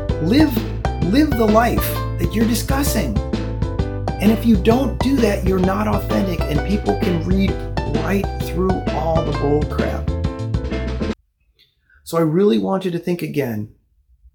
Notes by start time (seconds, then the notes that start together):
0.09 G1 B3 E4 G4 B4, kick, closed hi-hat
0.38 B3 E4 G4 B4 A5, kick, closed hi-hat
0.47 A1, closed hi-hat
0.56 B3 E4 G4 A4, snare, closed hi-hat
0.84 B1 B3 E4 G4 A4 G5, kick, closed hi-hat
1.01 B3 E4 G4 B4, kick, closed hi-hat
1.31 G1 B3 E4 G4 B4 F#5, kick, closed hi-hat
1.48 B1 B3 E4 G4 A4 E5, snare, closed hi-hat
1.76 A1 C4 E4 A4 C5 D5, kick, closed hi-hat
1.87 snare
1.94 C5, closed hi-hat
2.23 C4 E4 A4 C5, kick, closed hi-hat
2.32 A1
2.41 C4 E4 A4 C5, snare, closed hi-hat
2.69 B1 C4 E4 A4 C5, kick, closed hi-hat
2.86 C4 E4 A4 D5, kick, closed hi-hat
3.15 C2 C4 E4 A4 C5 G5, kick, closed hi-hat
3.33 A1 C4 E4 A4 B4 A5, snare, closed hi-hat
3.62 F#1 C4 E4 A4 B4 B5, kick, closed hi-hat
3.79 G1 B3 D4 G4 B4, kick, closed hi-hat
4.08 B3 D4 G4 B4 G5, kick, closed hi-hat
4.17 A1
4.25 B3 D4 G4 B4 D5, snare, closed hi-hat
4.54 B1 B3 D4 G4 B4, kick, closed hi-hat
4.71 B3 D4 G4 B4 A5, kick, closed hi-hat
5.01 G1 B3 D4 G4 B4 B5, kick, closed hi-hat
5.17 B1 B3 D4 G4 B4 D5, snare, closed hi-hat
5.46 F#1 B3 D4 G4 B4, kick, closed hi-hat
5.57 snare
5.63 G1 B3 D4 G4 B4 G5, kick, closed hi-hat
5.92 B3 D4 G4 B4 E5, kick, closed hi-hat
6.01 A1, closed hi-hat
6.09 B3 D4 G4 A4 B4 D5, snare, closed hi-hat
6.38 B1 B3 D4 G4 B4 E5, kick, closed hi-hat
6.55 B3 D4 G4 B4 F#5, kick, closed hi-hat
6.71 snare, closed hi-hat
6.84 G1 B3 D4 G4 B4, closed hi-hat
6.89 G5
7.01 B3 D4 G4 B4 D5, snare, closed hi-hat
7.31 B1 B3 D4 G4 D5, kick, closed hi-hat
7.47 G1 B3 E4 G4 B4, kick, closed hi-hat
7.77 B3 E4 G4 D5 A5, kick, closed hi-hat
7.86 A1, closed hi-hat
7.94 B3 E4 G4 B4 E5, snare, closed hi-hat
8.23 B1 B3 E4 G4 B4 G5, kick, closed hi-hat
8.40 B3 E4 G4 B4, kick, closed hi-hat
8.69 G1 B3 E4 G4 B4 F#5, kick, closed hi-hat
8.86 B1 B3 E4 G4 B4 E5, snare, closed hi-hat
9.15 A1 C4 E4 A4 C5 D5, kick, closed hi-hat
9.25 snare
9.32 C5, closed hi-hat
9.61 C4 E4 A4 C5, kick, closed hi-hat
9.70 D2, closed hi-hat
9.78 C4 E4 A4 C5 E5, snare, closed hi-hat
10.07 E2 C4 E4 A4 C5, kick, closed hi-hat
10.24 C4 E4 A4 C5, kick, closed hi-hat
10.39 A2, closed hi-hat
10.54 A1 C4 E4 A4 B4, kick, closed hi-hat
10.62 C2, snare
10.71 B1 C4 E4 A4 C5 E5, snare
10.87 snare
11.00 D#1 C4 E4 A4 C5, snare
11.09 snare